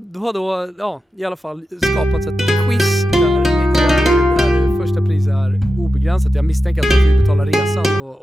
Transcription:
1.82 upright bass C2, qanun G4
2.14 upright bass G2
2.39 qanun B4
2.48 qanun G#4
2.80 qanun G4
3.09 upright bass C2, qanun F4
3.45 qanun D#4
3.75 qanun D4 D#4
3.89 qanun D#4
3.98 qanun G4
4.06 qanun F4
4.36 upright bass C2, qanun G4
4.67 upright bass G2
5.62 upright bass C2
6.83 qanun G#4
6.88 upright bass C2, qanun G4
7.20 upright bass G2
7.53 qanun G#4
7.85 qanun G4

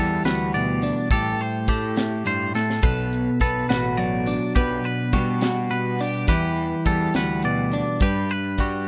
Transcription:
Already playing: picked electric bass E2, clean electric guitar E3 G3 G4 A4
0.24 picked electric bass D2, clean electric guitar F#4 B4, snare, closed hi-hat
0.53 clean electric guitar B2 D5, closed hi-hat
0.82 clean electric guitar D4, closed hi-hat
1.10 picked electric bass A1, clean electric guitar A2 G4 A4, kick, closed hi-hat
1.39 clean electric guitar C5, closed hi-hat
1.68 picked electric bass A2, clean electric guitar A3 G4, kick, closed hi-hat
1.97 snare, closed hi-hat
2.26 clean electric guitar G2 C5, closed hi-hat
2.55 clean electric guitar A2 A4, snare
2.70 snare
2.83 picked electric bass B1, clean electric guitar B2 A4 B4, kick, closed hi-hat
3.13 closed hi-hat
3.41 picked electric bass B1, clean electric guitar B3 A4, kick, closed hi-hat
3.69 picked electric bass A1, clean electric guitar F#4 B4, snare, closed hi-hat
3.97 clean electric guitar F#3 D5, closed hi-hat
4.26 clean electric guitar D4, closed hi-hat
4.55 picked electric bass B1, clean electric guitar B2 G4 B4, kick, closed hi-hat
4.84 clean electric guitar B4, closed hi-hat
5.12 picked electric bass B2, clean electric guitar G3 F#4, kick, closed hi-hat
5.41 clean electric guitar F#4, snare, closed hi-hat
5.71 clean electric guitar B2 B4, closed hi-hat
5.99 clean electric guitar D4 G4, closed hi-hat
6.27 picked electric bass E2, clean electric guitar E3 G4 B4, kick, closed hi-hat
6.56 closed hi-hat
6.86 picked electric bass E2, clean electric guitar G3 A4, kick, closed hi-hat
7.14 picked electric bass D2, clean electric guitar F#4 B4, snare, closed hi-hat
7.42 clean electric guitar B2 D5, closed hi-hat
7.72 clean electric guitar D4, closed hi-hat
8.00 picked electric bass G2, clean electric guitar G2 G4 B4, kick, closed hi-hat
8.29 clean electric guitar B4, closed hi-hat
8.58 picked electric bass G3, clean electric guitar G3 F#4, kick, closed hi-hat

